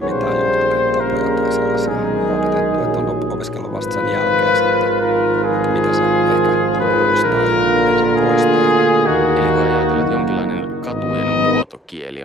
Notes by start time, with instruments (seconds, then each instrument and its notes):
Already playing: tuba B1, flugelhorn B3
0.10 tuba A#1, trombone C#3, french horn G3, flugelhorn A#3, trumpet C5
1.00 trombone C#3, french horn G3, flugelhorn A#3, trumpet A#4
1.88 tuba B1, trombone D#3, french horn G#3, flugelhorn D#4, trumpet G#4
2.79 tuba A#1, french horn F#3
3.68 tuba G#1, trombone D#3, french horn F3, flugelhorn F4, trumpet B4
5.01 trumpet A#4
5.44 trombone D#3, french horn F3, flugelhorn F4, trumpet G#4
6.80 trumpet B4
7.24 tuba A#1, trombone D3, french horn A#3, flugelhorn F4, trumpet A#4
8.16 tuba D2, trumpet G#4
9.05 tuba D#2, trombone D#3, french horn A#3, flugelhorn D#4, trumpet F#4
9.98 tuba F#1
10.87 tuba G#1, trombone D#3, french horn B3, flugelhorn D#4, trumpet D#5